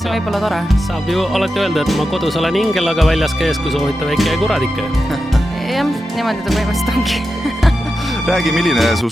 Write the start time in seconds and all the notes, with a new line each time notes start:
Already playing: F2 A#2 F3 A3 D4 F4 D5 F5 A#5 D6
0.12 F3
0.31 F4 A5, ride
0.50 D4
0.69 G1 G3 B3 G4 D5 G5 B5, kick, ride
0.89 B3
1.09 D4, ride
1.28 B3
1.47 G4 C6, ride
1.67 D4
1.85 D2 G3 G4 B5, snare, ride
2.04 B3
2.24 D4, ride
2.43 B3
2.61 G4 D6, ride
2.81 D4
2.99 C2 C3 G4 C5 E5 D6, kick, ride
3.19 C4
3.39 D4, ride
3.57 E3
3.78 G4 C6, ride
3.97 D4
4.16 G1 C3 G4, snare, ride
4.36 C4
4.55 D4, ride
4.74 E3
4.94 G4 A#5, kick, ride
5.14 D4
5.32 F1 F3 A3 G4 F5 A5 C6, kick, ride
5.52 A3
5.70 C4, ride
5.91 A3
6.09 G4 A#5, ride
6.29 C4
6.47 C2 F3 G4 C6, snare, ride
6.67 A3
6.86 C4, ride
7.05 A3
7.24 G4 C6, ride
7.44 C4
7.62 A#1 A#2 F4 F5 A5 A#5 D6, kick, ride
7.82 A3
8.01 D4, ride
8.21 F3
8.40 F4, ride
8.59 D4
8.78 F2 A#2 F4, snare, ride
8.97 A3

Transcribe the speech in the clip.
see Aga- võib olla tore. saab ju alati öelda, et ma kodus olen ingel, aga väljas käies, kui soovite, väike kuradike. jah, niimoodi ta põhimõtteliselt ongi. räägi, milline su